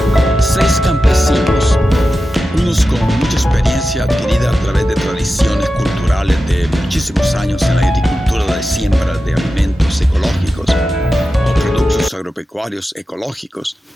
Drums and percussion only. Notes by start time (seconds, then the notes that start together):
0.18 kick, snare, closed hi-hat
0.39 kick, closed hi-hat
0.61 finger snap, snare, closed hi-hat
0.83 closed hi-hat
1.04 kick, snare
1.34 snare
1.47 finger snap, mid tom
1.63 floor tom
1.91 kick, snare, closed hi-hat
2.13 closed hi-hat
2.34 finger snap, snare, closed hi-hat
2.57 closed hi-hat
2.78 kick, snare
2.94 snare
3.09 snare
3.21 finger snap, snare
3.37 floor tom
3.51 floor tom
3.66 kick, snare, closed hi-hat
3.87 closed hi-hat
4.10 snare, closed hi-hat
4.31 kick, closed hi-hat
4.53 kick, snare, closed hi-hat
4.75 kick, closed hi-hat
4.96 snare, closed hi-hat
5.19 closed hi-hat
5.41 kick, snare, closed hi-hat
5.62 closed hi-hat
5.85 snare, closed hi-hat
6.07 kick, closed hi-hat
6.28 kick, snare, closed hi-hat
6.51 kick, closed hi-hat
6.62 snare
6.72 snare, closed hi-hat
6.95 closed hi-hat
7.16 kick, snare, closed hi-hat
7.39 closed hi-hat
7.61 snare, closed hi-hat
7.83 kick, closed hi-hat
8.04 kick, snare, closed hi-hat
8.26 kick, closed hi-hat
8.39 snare
8.48 snare, closed hi-hat
8.71 closed hi-hat
8.93 kick, snare, closed hi-hat
9.14 closed hi-hat
9.37 snare, closed hi-hat
9.58 kick, closed hi-hat
9.80 kick, snare, closed hi-hat
10.02 kick, closed hi-hat
10.14 snare
10.24 snare, closed hi-hat
10.47 closed hi-hat
10.68 kick, snare, closed hi-hat
10.79 closed hi-hat
10.89 closed hi-hat
11.12 finger snap, snare, closed hi-hat
11.34 kick, closed hi-hat
11.46 closed hi-hat
11.56 kick, snare, closed hi-hat
11.78 kick, closed hi-hat
11.89 snare
11.99 finger snap, snare, closed hi-hat